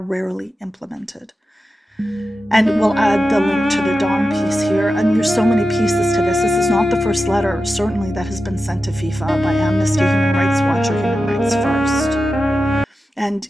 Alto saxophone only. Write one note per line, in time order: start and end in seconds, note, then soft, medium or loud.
2.66 2.93 D#4 medium
2.92 3.41 C#4 medium
3.41 3.55 D4 medium
3.55 3.69 C#4 medium
3.69 3.82 D4 medium
3.82 4.33 C#4 medium
4.31 5.29 D#4 medium
5.28 7.86 F4 medium
9.28 9.91 D#4 medium
9.91 10.00 D#4 soft
9.99 10.32 C#4 medium
10.33 10.75 C#4 medium
10.74 10.91 A#3 medium
10.90 11.03 G#3 medium
11.04 11.17 A#3 medium
11.15 11.27 G#3 medium
11.27 11.41 G#3 medium
11.39 11.51 A#3 medium
11.51 11.66 A#3 medium
11.64 12.02 C#4 medium
12.00 12.33 D#4 medium
12.33 12.84 C#4 medium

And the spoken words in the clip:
rarely implemented. And we'll add the link to the Dawn piece here. And there's so many pieces to this. This is not the first letter, certainly, that has been sent to FIFA by Amnesty, Human Rights Watch, or Human Rights First. And,